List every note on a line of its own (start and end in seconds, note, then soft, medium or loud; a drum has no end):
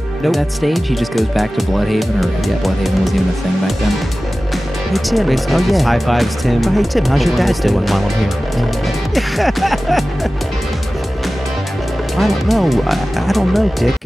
0.00 3.66 D3 medium
0.00 3.66 A#3 medium
0.00 3.66 G4 medium
0.00 0.11 G4 medium
0.00 riser medium
0.13 0.22 G4 medium
0.24 0.33 G4 medium
0.34 0.44 D5 loud
0.34 kick loud
0.34 closed hi-hat medium
0.45 0.54 G4 medium
0.55 0.65 G4 medium
0.55 closed hi-hat soft
0.76 0.85 G4 medium
0.76 kick loud
0.76 closed hi-hat medium
0.87 0.96 G4 medium
0.97 1.06 D5 medium
0.97 closed hi-hat soft
1.08 1.16 G4 medium
1.18 1.27 G4 medium
1.18 kick loud
1.18 closed hi-hat medium
1.29 1.37 D5 medium
1.39 1.48 G4 medium
1.39 closed hi-hat medium
1.50 1.58 G4 medium
1.60 1.69 G4 medium
1.60 kick loud
1.60 closed hi-hat medium
1.71 1.79 D5 loud
1.81 1.90 G4 medium
1.92 2.00 G4 medium
2.02 2.11 D5 medium
2.02 kick loud
2.02 closed hi-hat medium
2.13 2.21 G4 medium
2.23 2.32 G4 medium
2.23 kick loud
2.23 closed hi-hat soft
2.34 2.42 D#5 medium
2.44 2.53 G4 medium
2.44 kick loud
2.44 closed hi-hat medium
2.55 2.63 D5 medium
2.65 2.74 G4 medium
2.65 kick loud
2.65 closed hi-hat medium
2.76 2.84 G4 medium
2.86 2.95 C5 medium
2.86 kick loud
2.86 closed hi-hat medium
2.97 3.05 G4 medium
2.97 kick medium
3.07 3.16 G#4 medium
3.07 kick loud
3.07 closed hi-hat soft
3.18 3.26 G4 medium
3.18 kick loud
3.18 closed hi-hat soft
3.70 3.79 G1 medium
3.70 13.97 D3 medium
3.70 10.37 A#3 medium
3.70 13.97 G4 medium
3.70 kick loud
3.70 closed hi-hat medium
3.70 crash loud
3.70 impact medium
3.80 3.89 G1 loud
3.80 4.00 G3 medium
3.80 4.00 D4 medium
3.80 4.00 G4 loud
3.91 4.21 A#1 medium
3.91 closed hi-hat medium
4.02 kick loud
4.02 snare soft
4.12 closed hi-hat medium
4.23 4.84 G1 medium
4.33 kick medium
4.33 closed hi-hat medium
4.54 snare loud
4.54 clap medium
4.54 closed hi-hat medium
4.74 4.87 G3 medium
4.74 4.87 D4 medium
4.74 4.87 G4 loud
4.74 closed hi-hat medium
4.86 5.05 D2 loud
4.95 closed hi-hat medium
5.07 5.36 F1 loud
5.16 closed hi-hat medium
5.28 cross-stick medium
5.37 5.57 G1 loud
5.37 closed hi-hat medium
5.48 5.68 G3 medium
5.48 5.68 D4 medium
5.48 5.68 G4 medium
5.48 snare soft
5.58 5.78 G#1 loud
5.58 closed hi-hat medium
5.70 kick loud
5.79 6.41 D2 loud
5.79 closed hi-hat medium
6.00 closed hi-hat medium
6.21 snare loud
6.21 clap medium
6.21 closed hi-hat medium
6.42 6.83 G1 loud
6.42 closed hi-hat medium
6.63 closed hi-hat medium
6.84 7.04 G1 loud
6.84 kick medium
6.84 closed hi-hat medium
7.05 7.15 G1 medium
7.05 kick loud
7.05 closed hi-hat medium
7.16 7.25 G1 medium
7.16 7.36 G3 medium
7.16 7.36 D4 medium
7.16 7.36 G4 medium
7.26 7.57 A#1 loud
7.26 closed hi-hat medium
7.37 kick loud
7.37 snare soft
7.47 closed hi-hat medium
7.58 8.20 G1 medium
7.68 kick medium
7.68 closed hi-hat medium
7.89 snare loud
7.89 clap medium
7.89 closed hi-hat medium
8.10 8.23 G3 medium
8.10 8.23 D4 medium
8.10 8.23 G4 loud
8.10 closed hi-hat medium
8.21 8.41 D2 medium
8.31 closed hi-hat medium
8.42 8.72 F1 medium
8.52 closed hi-hat medium
8.63 cross-stick medium
8.73 8.93 G1 loud
8.73 closed hi-hat medium
8.84 9.04 G3 medium
8.84 9.04 D4 medium
8.84 9.04 G4 medium
8.84 snare soft
8.94 9.13 G#1 loud
8.94 closed hi-hat medium
9.05 kick loud
9.15 closed hi-hat medium
9.36 kick medium
9.36 closed hi-hat soft
9.57 9.66 D2 medium
9.57 snare loud
9.57 clap medium
9.57 closed hi-hat medium
9.68 9.87 F1 medium
9.78 closed hi-hat soft
9.89 10.39 G1 loud
9.99 closed hi-hat medium
10.20 kick medium
10.20 closed hi-hat soft
10.41 10.50 C2 loud
10.41 13.73 C4 medium
10.41 kick loud
10.41 closed hi-hat medium
10.52 10.60 C2 medium
10.52 10.72 C4 medium
10.52 10.72 G4 medium
10.52 10.72 C5 medium
10.62 10.92 D2 loud
10.62 closed hi-hat medium
10.73 kick loud
10.73 snare soft
10.83 closed hi-hat medium
10.94 11.55 C2 medium
11.04 kick medium
11.04 closed hi-hat soft
11.25 snare loud
11.25 clap medium
11.25 closed hi-hat medium
11.46 11.59 C4 medium
11.46 11.59 G4 medium
11.46 11.59 C5 loud
11.46 closed hi-hat soft
11.57 11.76 G2 loud
11.67 closed hi-hat medium
11.78 12.07 A#1 loud
11.88 closed hi-hat soft
11.99 cross-stick medium
12.09 12.28 C2 loud
12.09 closed hi-hat medium
12.20 12.40 C4 medium
12.20 12.40 G4 medium
12.20 12.40 C5 medium
12.20 snare soft
12.30 12.49 D2 loud
12.30 closed hi-hat medium
12.41 kick loud
12.51 13.12 G1 loud
12.51 closed hi-hat medium
12.72 closed hi-hat medium
12.93 snare loud
12.93 clap medium
12.93 closed hi-hat medium
13.14 13.54 C2 loud
13.14 closed hi-hat soft
13.35 closed hi-hat medium
13.56 13.75 C2 loud
13.56 kick medium
13.56 closed hi-hat medium
13.77 13.86 C2 loud
13.77 13.97 D4 medium
13.77 kick loud
13.77 closed hi-hat medium
13.88 13.96 C2 loud
13.88 13.97 C4 medium
13.88 13.97 G4 medium
13.88 13.97 C5 medium